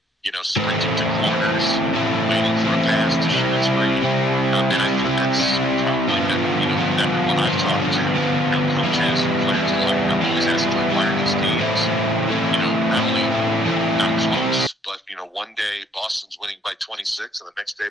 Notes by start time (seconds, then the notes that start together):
0.56 A2 E3 A3 C4 E4
1.25 E3 A3 C4 E4
1.94 A2 E3 A3 C4 E4
2.29 A3 C4 E4
2.64 E3 A3 C4 E4
3.32 C3 G3 C4 E4
4.01 C3 G3 C4 E4
4.70 C3 G3 C4 E4
5.04 G3 C4 E4
5.39 C3 G3 C4 E4
6.08 G2 D3 F3 B3 F4
6.76 D3 F3 B3 F4
7.45 G2 D3 F3 B3 F4
7.80 F3 B3 F4
8.15 D3 F3 B3 F4
8.83 E3 G3 B3 E4
9.53 E3 G3 B3 E4
10.21 E3 G3 B3 E4
10.57 G3 B3 E4
10.90 E3 G3 B3 E4
11.58 A2 E3 A3 C4 E4
12.28 E3 A3 C4 E4
12.96 A2 E3 A3 C4 E4
13.31 A3 C4 E4
13.65 E3 A3 C4 E4
14.34 C3 G3 C4 E4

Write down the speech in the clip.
you know, sprinting to corners, waiting for a pass to shoot a three. Um, and I think that's probably been, you know, with everyone I've talked to, you know, coaches and players alike. I'm always asking, like, why are these games, you know, not only not close, but you know, one day Boston's winning by 26, and the next day